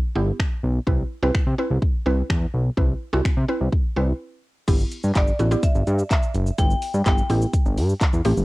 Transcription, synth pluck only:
0.15 0.56 B3 medium
0.15 0.56 E4 medium
0.15 0.57 G4 medium
0.87 1.07 C4 medium
0.87 1.07 E4 medium
0.87 1.08 B4 medium
1.23 1.43 C4 medium
1.23 1.43 E4 medium
1.23 1.43 B4 loud
1.58 1.86 C4 medium
1.58 1.86 E4 medium
1.58 1.86 B4 loud
2.06 2.47 C4 medium
2.06 2.47 E4 medium
2.06 2.47 B4 medium
2.77 2.98 C4 medium
2.77 2.98 E4 medium
2.77 2.98 B4 medium
3.13 3.33 C4 medium
3.13 3.34 E4 medium
3.13 3.34 F#4 loud
3.48 3.76 C4 medium
3.48 3.76 E4 medium
3.48 3.76 B4 loud
3.96 4.37 C4 medium
3.96 4.37 E4 medium
3.96 4.37 B4 medium
4.68 5.09 B3 medium
4.68 5.09 E4 medium
4.68 5.09 G4 medium
5.39 5.46 B3 medium
5.39 5.46 E4 medium
5.39 5.46 F#4 medium
5.51 6.06 B3 medium
5.51 6.06 E4 medium
5.51 6.06 G4 medium
6.58 6.86 B3 medium
6.58 6.86 E4 medium
6.58 6.86 G4 medium
7.06 7.20 B3 medium
7.06 7.20 E4 medium
7.06 7.20 G4 medium
7.30 7.84 B3 medium
7.30 7.84 E4 medium
7.30 7.85 G4 medium
8.25 8.44 A3 medium
8.25 8.44 C4 medium
8.25 8.44 G4 loud

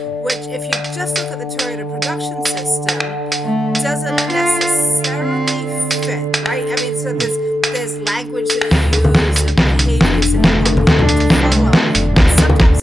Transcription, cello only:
3.43 3.75 A3 medium
4.08 4.29 D4 medium
4.30 4.61 F4 medium
5.16 5.76 C4 medium
10.35 10.66 A3 medium
10.99 11.30 D4 medium
11.42 11.50 D4 medium
11.52 11.85 A3 loud

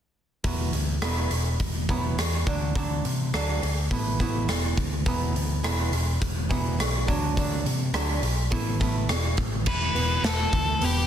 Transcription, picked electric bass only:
0.44 0.68 E1 medium
0.73 0.97 D2 medium
1.02 1.26 E1 medium
1.31 1.55 E1 medium
1.60 1.84 E1 medium
1.89 2.13 E1 medium
2.17 2.42 E2 medium
2.47 2.71 D2 medium
2.76 3.00 D2 medium
3.05 3.29 C3 medium
3.33 3.57 D2 medium
3.63 3.87 D2 medium
3.91 4.15 A1 medium
4.20 4.44 A1 medium
4.48 4.73 E1 medium
4.78 5.02 D2 medium
5.07 5.31 E1 medium
5.35 5.59 D2 medium
5.64 5.88 E1 medium
5.92 6.17 E1 medium
6.22 6.46 E1 medium
6.51 6.75 E1 medium
6.79 7.03 B1 medium
7.08 7.32 D2 medium
7.37 7.61 D2 medium
7.65 7.90 C3 medium
7.93 8.18 D2 medium
8.22 8.47 B1 medium
8.52 8.76 A1 medium
8.81 9.05 A1 medium
9.09 9.33 E1 medium
9.38 9.62 A1 medium
9.67 9.88 E1 medium
9.95 10.16 E1 medium
10.23 10.44 E1 medium
10.53 10.74 D2 medium
10.82 11.02 E1 medium

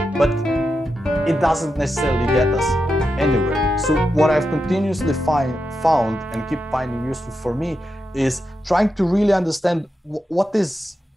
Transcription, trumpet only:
0.13 0.41 D4 medium
0.46 0.84 C4 medium
1.05 1.73 G#3 medium
1.96 2.25 F4 medium
2.26 2.55 D4 medium
2.56 2.86 G4 medium
2.88 3.01 E4 medium
3.00 3.19 F4 medium
3.19 3.49 C4 medium
3.51 3.81 D#4 medium
3.83 3.94 G#4 medium
3.94 4.04 F#4 medium
4.17 4.31 D#4 medium
4.29 4.86 C4 medium
4.99 8.64 A3 medium

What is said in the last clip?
but it doesn't necessarily get us anywhere. So what I've continuously find, found and keep finding useful for me is trying to really understand w- what is